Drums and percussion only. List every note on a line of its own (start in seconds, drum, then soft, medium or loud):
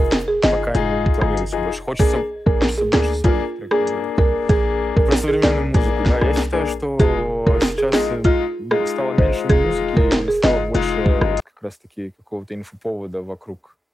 0.12 snare loud
0.12 closed hi-hat medium
0.43 snare loud
0.74 closed hi-hat medium
1.06 kick medium
1.21 cross-stick medium
1.37 closed hi-hat medium
2.00 kick loud
2.00 closed hi-hat medium
2.47 kick loud
2.62 snare loud
2.62 closed hi-hat medium
2.93 snare loud
3.24 kick loud
3.24 closed hi-hat medium
3.71 cross-stick loud
3.87 closed hi-hat medium
4.18 kick medium
4.49 kick loud
4.49 closed hi-hat medium
4.97 kick loud
5.12 snare loud
5.12 closed hi-hat medium
5.43 snare loud
5.74 kick loud
5.74 closed hi-hat medium
6.06 kick medium
6.06 snare medium
6.22 cross-stick medium
6.37 snare medium
6.37 closed hi-hat medium
6.99 kick loud
6.99 closed hi-hat medium
7.47 kick loud
7.62 snare loud
7.62 closed hi-hat medium
7.93 snare loud
8.24 kick loud
8.24 closed hi-hat medium
8.71 cross-stick loud
8.87 closed hi-hat medium
9.18 kick medium
9.49 kick loud
9.49 closed hi-hat medium
9.97 kick loud
10.12 snare loud
10.12 closed hi-hat medium
10.43 snare loud
10.74 closed hi-hat medium
11.06 kick medium
11.21 cross-stick medium
11.37 closed hi-hat medium